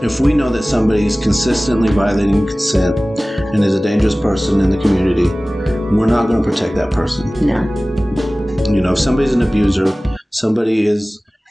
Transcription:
Already playing: tine electric piano D3 E3 A3 B3 C#4 D4 G#4 A4 B4, analog synth pad B4 E5 C#6
0.06 analog synth bass B1, high conga
0.23 analog synth bass A1, horn section E3 A3 C#4 E4, analog synth pad A3 G#5, tine electric piano E4 B4, kick, closed hi-hat, muted conga, low conga
0.48 closed hi-hat
0.65 analog synth bass A1, tine electric piano C#3 A3 B3 C#4 A4, closed hi-hat, low conga
1.08 tine electric piano B3 G#4, closed hi-hat, muted conga, high conga
1.29 kick, closed hi-hat, high conga
1.50 snare, closed hi-hat, muted conga
1.73 high conga
1.91 kick, closed hi-hat, muted conga
2.13 closed hi-hat, high conga
2.33 tine electric piano C#4 A4, kick, closed hi-hat, muted conga
2.75 analog synth bass A1, tine electric piano E4 C#5, kick, closed hi-hat, muted conga
2.97 analog synth bass A2, kick, closed hi-hat
3.17 snare, closed hi-hat, muted conga
3.38 kick, high conga
3.57 tine electric piano D4 B4, closed hi-hat, low conga
3.99 analog synth bass B1, tine electric piano D3 E3 A3 C#4, horn section F#3 D4 F#4, analog synth pad B4 E5 D6, kick, closed hi-hat, low conga
4.42 tine electric piano C#4 A4, closed hi-hat, muted conga, high conga
4.63 kick, closed hi-hat, high conga
4.83 snare, closed hi-hat
5.05 high conga
5.25 tine electric piano B3 G#4, kick, closed hi-hat, muted conga
5.46 closed hi-hat, high conga
5.66 analog synth bass A1, tine electric piano A3 F#4, kick, closed hi-hat
6.08 tine electric piano C#4 A4, kick, closed hi-hat, muted conga
6.30 analog synth bass B1, closed hi-hat
6.52 snare, closed hi-hat
6.73 analog synth bass B1, high conga
6.91 analog synth bass A1, tine electric piano C#3 G#3 B3, horn section G#3 C#4 E4 G#4, analog synth pad G#5, kick, closed hi-hat, muted conga, low conga
7.15 closed hi-hat
7.27 tine electric piano F4
7.32 analog synth bass A1, tine electric piano A3 F#4, closed hi-hat, muted conga, low conga
7.76 tine electric piano B3 G#4, closed hi-hat, muted conga, high conga
7.96 kick, closed hi-hat, high conga
8.16 tine electric piano C#4 A4, snare, closed hi-hat
8.39 high conga
8.58 tine electric piano E4 C#5, kick, closed hi-hat
8.80 high conga
8.99 analog synth bass E1, tine electric piano D3 F#3 A3 C#4 D4 B4, horn section F#3 D4 F#4, analog synth pad F#5 D6, kick, closed hi-hat, muted conga
9.42 analog synth bass E1, kick, closed hi-hat, muted conga
9.64 analog synth bass E2, kick
9.85 snare, closed hi-hat
10.05 analog synth bass A1, kick, high conga

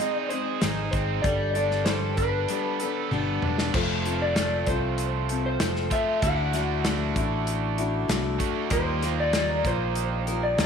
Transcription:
Already playing: overdriven electric guitar G#2 G#3 C4, electric slide guitar D#5
0.00 steel-string acoustic guitar G#3 C4 D#4 G#4
0.14 electric slide guitar D5
0.29 steel-string acoustic guitar C4 D#4 G#4, electric slide guitar C5, closed hi-hat
0.33 steel-string acoustic guitar G#3
0.61 fingered electric bass G#1, steel-string acoustic guitar G#2 D#3 G#3 C4 D#4 G#4, snare, closed hi-hat
0.91 fingered electric bass G#1, overdriven electric guitar C4, electric slide guitar C5, kick, closed hi-hat
1.22 fingered electric bass G1, steel-string acoustic guitar G3 B3 D4 A4, electric slide guitar D5, kick, closed hi-hat
1.54 steel-string acoustic guitar B3 D4 A4, electric slide guitar D5, closed hi-hat
1.71 snare
1.85 steel-string acoustic guitar G3 D4 A4, electric slide guitar C5, snare, closed hi-hat
2.17 steel-string acoustic guitar B3 D4, electric slide guitar B4, kick, closed hi-hat
2.48 steel-string acoustic guitar G3 B3 D4 A4, closed hi-hat
2.80 steel-string acoustic guitar B3 A4, closed hi-hat
2.84 steel-string acoustic guitar D4
3.11 fingered electric bass G1, steel-string acoustic guitar G3 B3 D4 A4, high tom
3.42 fingered electric bass E1, overdriven electric guitar D4, mid tom
3.58 snare
3.74 fingered electric bass F1, steel-string acoustic guitar F3 A3 C4 F4 A4, electric slide guitar C5, kick, crash
4.05 steel-string acoustic guitar C4 F4 A4, closed hi-hat
4.22 electric slide guitar D5
4.36 steel-string acoustic guitar A3 C4 F4 A4, snare, closed hi-hat
4.67 fingered electric bass C2, steel-string acoustic guitar F4 A4, electric slide guitar C5, kick, closed hi-hat
4.71 steel-string acoustic guitar C4
4.98 closed hi-hat
5.29 steel-string acoustic guitar C4 F4 A4, closed hi-hat
5.46 electric slide guitar C5
5.60 fingered electric bass F1, steel-string acoustic guitar A3 C4 F4 A4, snare, closed hi-hat
5.76 snare
5.90 overdriven electric guitar F3 A3 C4 F4, electric slide guitar E5, kick, closed hi-hat
6.22 fingered electric bass D2, steel-string acoustic guitar D3 A3 D4 E4 F#4, electric slide guitar F#5, kick, closed hi-hat
6.53 steel-string acoustic guitar D4 E4 F#4, snare, closed hi-hat
6.84 steel-string acoustic guitar A3 D4 E4 F#4, snare, closed hi-hat
7.16 fingered electric bass A1, steel-string acoustic guitar D4 E4 F#4, kick, closed hi-hat
7.47 closed hi-hat
7.78 steel-string acoustic guitar D4 E4 F#4, closed hi-hat
8.08 fingered electric bass C2, steel-string acoustic guitar A3 D4 E4 F#4, snare, closed hi-hat
8.39 overdriven electric guitar D3 A3 D4 F#4, kick, closed hi-hat
8.70 fingered electric bass D#2, steel-string acoustic guitar D#3 G3 A#3 F4 A#4, overdriven electric guitar D#4 G4, electric slide guitar C5, kick, closed hi-hat
9.03 steel-string acoustic guitar G3 F4 A#4, snare, closed hi-hat
9.20 electric slide guitar D5
9.33 steel-string acoustic guitar G3 A#3 F4 A#4, snare, closed hi-hat
9.64 fingered electric bass A#1, steel-string acoustic guitar G3 F4 A#4, electric slide guitar C5, kick, closed hi-hat
9.96 closed hi-hat
10.27 steel-string acoustic guitar G3 F4 A#4, closed hi-hat
10.43 electric slide guitar D5
10.58 fingered electric bass D#2, steel-string acoustic guitar G3 A#3 F4, electric slide guitar D#5, snare, closed hi-hat

